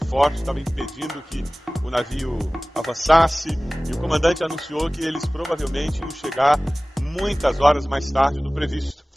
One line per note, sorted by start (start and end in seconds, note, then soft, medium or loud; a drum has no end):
0.01 0.25 D2 loud
0.01 kick loud
0.23 0.44 A1 medium
0.23 finger snap loud
0.23 shaker medium
0.37 shaker medium
0.45 0.58 A1 medium
0.45 shaker soft
0.67 0.79 E1 medium
0.67 kick loud
0.67 shaker medium
0.80 cross-stick medium
0.88 open hi-hat medium
1.02 cross-stick soft
1.02 shaker medium
1.10 finger snap loud
1.10 shaker medium
1.32 1.45 E1 medium
1.32 open hi-hat medium
1.46 shaker soft
1.54 shaker medium
1.67 cross-stick soft
1.75 kick loud
1.75 cross-stick soft
1.75 open hi-hat medium
1.97 finger snap loud
1.97 shaker medium
2.11 2.40 E1 medium
2.11 shaker medium
2.19 open hi-hat medium
2.19 shaker soft
2.40 2.53 E1 medium
2.40 kick loud
2.40 shaker medium
2.54 cross-stick medium
2.62 open hi-hat medium
2.76 cross-stick medium
2.76 shaker medium
2.84 finger snap loud
2.84 shaker medium
3.05 3.18 E1 medium
3.05 open hi-hat medium
3.20 kick loud
3.20 shaker soft
3.28 shaker medium
3.49 3.94 E1 loud
3.49 kick loud
3.49 open hi-hat medium
3.71 finger snap loud
3.71 shaker medium
3.85 shaker medium
3.93 4.13 B1 loud
3.93 open hi-hat medium
3.93 shaker soft
4.14 4.27 F#1 medium
4.14 kick loud
4.14 shaker medium
4.28 cross-stick medium
4.36 open hi-hat medium
4.50 cross-stick medium
4.50 shaker medium
4.58 finger snap loud
4.58 shaker medium
4.80 4.92 F#1 medium
4.80 open hi-hat medium
4.94 shaker soft
5.01 shaker medium
5.15 cross-stick medium
5.23 kick loud
5.23 cross-stick soft
5.23 open hi-hat medium
5.45 finger snap loud
5.45 shaker medium
5.59 5.87 F#1 medium
5.59 shaker medium
5.67 open hi-hat medium
5.67 shaker soft
5.88 6.01 F#1 medium
5.88 kick loud
5.88 shaker medium
6.02 cross-stick medium
6.10 open hi-hat medium
6.24 cross-stick medium
6.24 shaker medium
6.32 finger snap loud
6.32 shaker medium
6.53 6.66 F#1 loud
6.53 open hi-hat medium
6.67 kick loud
6.67 shaker soft
6.75 shaker medium
6.97 kick loud
6.97 open hi-hat medium
7.18 7.61 F#1 loud
7.18 finger snap loud
7.18 shaker medium
7.32 kick medium
7.32 shaker medium
7.40 open hi-hat medium
7.40 shaker soft
7.62 8.90 C#2 medium
7.76 cross-stick medium
7.98 cross-stick soft
8.63 cross-stick soft
8.71 cross-stick soft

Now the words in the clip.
forte estava impedindo que o navio avançasse e o comandante anunciou que eles provavelmente iam chegar muitas horas mais tarde do previsto.